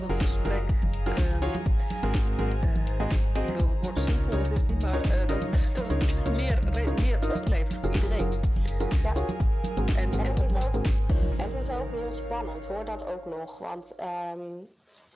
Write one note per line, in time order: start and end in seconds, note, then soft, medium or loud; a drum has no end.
0.00 3.60 G#4 medium
0.00 0.50 C#5 medium
0.00 0.50 D#5 medium
0.00 8.24 A#5 medium
0.09 0.41 F#1 loud
0.09 0.42 F#3 medium
0.09 0.42 F4 medium
0.09 0.42 F#4 medium
0.09 0.42 G#4 medium
0.09 0.42 A#4 medium
0.09 closed hi-hat medium
0.09 tambourine medium
0.15 2.44 F5 medium
0.21 kick loud
0.21 snare loud
0.21 closed hi-hat medium
0.21 tambourine medium
0.33 4.85 G#5 medium
0.33 tambourine soft
0.45 0.77 F#1 medium
0.45 0.57 F#3 medium
0.45 0.57 F4 medium
0.45 0.57 F#4 medium
0.45 0.57 G#4 medium
0.45 0.57 A#4 medium
0.45 open hi-hat loud
0.45 high conga medium
0.58 closed hi-hat soft
0.58 tambourine medium
0.69 kick loud
0.69 closed hi-hat medium
0.69 tambourine medium
0.82 1.13 F#1 loud
0.82 closed hi-hat soft
0.82 tambourine soft
0.82 high conga loud
0.93 open hi-hat loud
1.06 1.17 F#3 medium
1.06 1.17 F4 medium
1.06 1.17 F#4 medium
1.06 1.17 G#4 medium
1.06 1.17 A#4 medium
1.06 closed hi-hat soft
1.06 tambourine medium
1.17 1.50 C#2 medium
1.17 kick loud
1.17 snare loud
1.17 closed hi-hat medium
1.17 tambourine medium
1.17 high conga medium
1.30 closed hi-hat soft
1.30 tambourine soft
1.42 1.53 F4 loud
1.42 1.53 F#4 medium
1.42 1.53 G#4 medium
1.42 1.53 C#5 loud
1.42 open hi-hat loud
1.55 closed hi-hat medium
1.55 tambourine medium
1.55 high conga loud
1.66 1.76 G#1 loud
1.66 kick loud
1.66 closed hi-hat medium
1.66 tambourine medium
1.79 tambourine soft
1.90 open hi-hat loud
1.90 high conga medium
2.03 2.34 G#1 loud
2.03 2.36 G#2 medium
2.03 2.36 C4 medium
2.03 2.36 F#4 medium
2.03 2.36 G#4 medium
2.03 2.36 A#4 medium
2.03 3.59 C5 medium
2.03 closed hi-hat soft
2.03 tambourine medium
2.14 kick loud
2.14 snare loud
2.14 closed hi-hat medium
2.27 closed hi-hat soft
2.27 tambourine soft
2.39 2.71 G#1 medium
2.39 2.50 G#2 medium
2.39 2.50 C4 medium
2.39 2.50 F#4 medium
2.39 2.50 G#4 medium
2.39 2.50 A#4 medium
2.39 open hi-hat loud
2.39 high conga medium
2.51 closed hi-hat medium
2.51 tambourine medium
2.63 kick loud
2.63 closed hi-hat medium
2.63 tambourine medium
2.75 3.07 G#1 medium
2.75 closed hi-hat soft
2.75 tambourine soft
2.75 high conga medium
2.87 open hi-hat loud
3.00 3.10 G#2 medium
3.00 3.10 C4 medium
3.00 3.10 F#4 medium
3.00 3.10 G#4 medium
3.00 3.10 D#5 loud
3.00 closed hi-hat soft
3.00 tambourine medium
3.11 3.43 G#1 loud
3.11 kick loud
3.11 snare loud
3.11 open hi-hat medium
3.11 tambourine medium
3.11 high conga medium
3.24 closed hi-hat soft
3.24 tambourine soft
3.35 3.47 C4 loud
3.35 3.47 F#4 medium
3.35 3.47 G#4 medium
3.35 3.47 D#5 loud
3.35 open hi-hat loud
3.48 closed hi-hat medium
3.48 tambourine medium
3.48 high conga medium
3.59 3.69 C#2 medium
3.59 8.23 D#4 medium
3.59 kick loud
3.59 closed hi-hat medium
3.59 tambourine medium
3.59 shaker soft
3.73 tambourine soft
3.78 8.24 C#5 medium
3.83 open hi-hat loud
3.83 high conga medium
3.83 shaker medium
3.97 4.28 C#2 loud
3.97 4.29 C#3 medium
3.97 4.29 D#4 medium
3.97 4.29 F4 medium
3.97 4.29 A#4 medium
3.97 4.29 C#5 medium
3.97 closed hi-hat soft
3.97 tambourine medium
3.97 shaker soft
4.07 kick loud
4.07 snare loud
4.07 closed hi-hat medium
4.07 tambourine medium
4.07 shaker soft
4.20 tambourine soft
4.32 4.64 C#2 medium
4.32 4.44 C#3 medium
4.32 4.44 D#4 medium
4.32 4.44 F4 medium
4.32 4.44 A#4 medium
4.32 4.44 C#5 medium
4.32 10.03 F5 medium
4.32 open hi-hat loud
4.32 high conga medium
4.32 shaker medium
4.44 closed hi-hat soft
4.44 tambourine medium
4.44 shaker soft
4.56 kick loud
4.56 closed hi-hat medium
4.56 tambourine medium
4.56 shaker soft
4.69 5.00 C#2 loud
4.69 closed hi-hat soft
4.69 tambourine soft
4.69 high conga medium
4.80 open hi-hat loud
4.80 shaker medium
4.93 5.04 C#3 medium
4.93 5.04 D#4 medium
4.93 5.04 F4 medium
4.93 5.04 A#4 medium
4.93 5.04 C#5 loud
4.93 closed hi-hat soft
4.93 tambourine medium
4.93 shaker soft
5.04 5.37 G#1 medium
5.04 kick loud
5.04 snare loud
5.04 closed hi-hat medium
5.04 tambourine medium
5.04 high conga medium
5.04 shaker soft
5.18 closed hi-hat soft
5.18 tambourine soft
5.29 5.40 C#3 medium
5.29 5.40 D#4 medium
5.29 5.40 F4 medium
5.29 5.40 A#4 medium
5.29 5.40 D#5 loud
5.29 open hi-hat loud
5.29 shaker medium
5.42 closed hi-hat medium
5.42 tambourine medium
5.42 high conga medium
5.42 shaker soft
5.53 5.63 C#2 loud
5.53 kick loud
5.53 closed hi-hat medium
5.53 tambourine medium
5.53 shaker soft
5.66 tambourine soft
5.77 open hi-hat loud
5.77 high conga loud
5.77 shaker medium
5.90 6.21 C#2 loud
5.90 6.23 C#3 medium
5.90 6.23 D#4 medium
5.90 6.23 F4 medium
5.90 6.23 A#4 medium
5.90 6.23 C#5 medium
5.90 closed hi-hat medium
5.90 tambourine medium
5.90 shaker soft
6.01 kick loud
6.01 snare loud
6.01 closed hi-hat medium
6.01 shaker soft
6.14 tambourine soft
6.26 6.58 C#2 medium
6.26 6.37 C#3 medium
6.26 6.37 D#4 medium
6.26 6.37 F4 medium
6.26 6.37 A#4 medium
6.26 6.37 C#5 medium
6.26 open hi-hat loud
6.26 high conga medium
6.26 shaker medium
6.39 closed hi-hat soft
6.39 tambourine medium
6.39 shaker soft
6.49 kick loud
6.49 closed hi-hat medium
6.49 tambourine medium
6.49 shaker soft
6.63 6.94 C#2 medium
6.63 closed hi-hat soft
6.63 tambourine soft
6.63 high conga medium
6.74 open hi-hat loud
6.74 shaker medium
6.87 6.97 C#3 medium
6.87 6.97 D#4 medium
6.87 6.97 F4 medium
6.87 6.97 A#4 medium
6.87 6.97 C#5 medium
6.87 closed hi-hat soft
6.87 tambourine medium
6.87 shaker soft
6.98 7.30 G#1 medium
6.98 kick loud
6.98 snare loud
6.98 open hi-hat medium
6.98 tambourine medium
6.98 high conga medium
6.98 shaker soft
7.11 closed hi-hat soft
7.11 tambourine soft
7.22 7.34 D#4 loud
7.22 7.34 F4 medium
7.22 7.34 A#4 medium
7.22 7.34 D#5 loud
7.22 open hi-hat loud
7.22 shaker medium
7.35 closed hi-hat soft
7.35 tambourine medium
7.35 high conga medium
7.35 shaker soft
7.46 7.56 F#1 medium
7.46 11.09 G#4 medium
7.46 kick loud
7.46 closed hi-hat medium
7.46 shaker soft
7.60 tambourine soft
7.71 11.10 A#4 loud
7.71 open hi-hat loud
7.71 high conga medium
7.71 shaker medium
7.84 8.15 F#1 loud
7.84 8.17 F#3 medium
7.84 8.17 F4 medium
7.84 8.17 F#4 medium
7.84 8.17 G#4 medium
7.84 8.17 A#4 medium
7.84 closed hi-hat medium
7.84 tambourine medium
7.84 shaker soft
7.90 11.10 G#5 medium
7.95 kick loud
7.95 snare loud
7.95 closed hi-hat medium
7.95 tambourine medium
7.95 shaker soft
8.07 tambourine soft
8.19 8.51 F#1 medium
8.19 8.31 F#3 medium
8.19 8.31 F4 medium
8.19 8.31 F#4 medium
8.19 8.31 G#4 medium
8.19 8.31 A#4 medium
8.19 open hi-hat loud
8.19 high conga medium
8.19 shaker medium
8.32 closed hi-hat medium
8.32 tambourine medium
8.32 shaker soft
8.43 kick loud
8.43 closed hi-hat medium
8.43 tambourine medium
8.43 shaker soft
8.56 8.87 F#1 loud
8.56 closed hi-hat soft
8.56 tambourine soft
8.56 high conga medium
8.68 open hi-hat loud
8.68 shaker medium
8.80 8.91 F#3 medium
8.80 8.91 F4 medium
8.80 8.91 F#4 medium
8.80 8.91 G#4 medium
8.80 8.91 A#4 loud
8.80 closed hi-hat medium
8.80 tambourine medium
8.80 shaker soft
8.91 9.24 C#2 medium
8.91 kick loud
8.91 snare loud
8.91 closed hi-hat medium
8.91 tambourine medium
8.91 high conga medium
8.91 shaker soft
9.05 closed hi-hat soft
9.05 tambourine soft
9.16 9.28 F4 medium
9.16 9.27 F#4 medium
9.16 9.28 G#4 medium
9.16 9.28 C#5 loud
9.16 open hi-hat loud
9.16 shaker medium
9.29 closed hi-hat medium
9.29 tambourine medium
9.29 high conga medium
9.29 shaker soft
9.40 9.50 G#1 loud
9.40 kick loud
9.40 closed hi-hat medium
9.40 tambourine medium
9.40 shaker soft
9.53 tambourine soft
9.64 open hi-hat loud
9.64 high conga medium
9.64 shaker medium
9.77 10.08 G#1 loud
9.77 10.10 G#2 medium
9.77 10.10 C4 medium
9.77 10.10 F#4 medium
9.77 10.10 G#4 medium
9.77 10.10 A#4 medium
9.77 closed hi-hat medium
9.77 tambourine medium
9.77 shaker soft
9.89 kick loud
9.89 snare loud
9.89 closed hi-hat medium
9.89 shaker soft
10.01 closed hi-hat soft
10.01 tambourine soft
10.13 10.45 G#1 medium
10.13 10.24 G#2 medium
10.13 10.24 C4 medium
10.13 10.24 F#4 medium
10.13 10.24 G#4 medium
10.13 10.24 A#4 medium
10.13 open hi-hat loud
10.13 high conga medium
10.13 shaker medium
10.22 11.10 C5 medium
10.22 closed hi-hat medium
10.22 tambourine medium
10.22 shaker soft
10.37 kick loud
10.37 closed hi-hat medium
10.37 tambourine medium
10.37 shaker soft
10.49 10.81 G#1 loud
10.49 closed hi-hat soft
10.49 tambourine soft
10.49 high conga loud
10.61 open hi-hat medium
10.61 shaker medium
10.74 10.84 G#2 medium
10.74 10.84 C4 medium
10.74 10.84 F#4 medium
10.74 10.84 G#4 medium
10.74 10.84 A#4 medium
10.74 closed hi-hat medium
10.74 tambourine medium
10.74 shaker soft
10.85 11.09 G#1 loud
10.85 kick loud
10.85 snare loud
10.85 open hi-hat medium
10.85 tambourine medium
10.85 high conga medium
10.85 shaker soft
10.98 closed hi-hat soft
10.98 tambourine soft
11.10 11.32 C#2 loud
11.10 11.28 D#4 medium
11.10 12.99 D#4 medium
11.10 11.28 F4 medium
11.10 11.28 A#4 medium
11.10 11.28 C#5 loud
11.10 kick loud
11.10 crash medium
11.10 impact medium
11.17 12.99 A#4 medium
11.22 tambourine medium
11.22 high conga loud
11.49 13.23 C#5 medium
11.56 13.23 F5 medium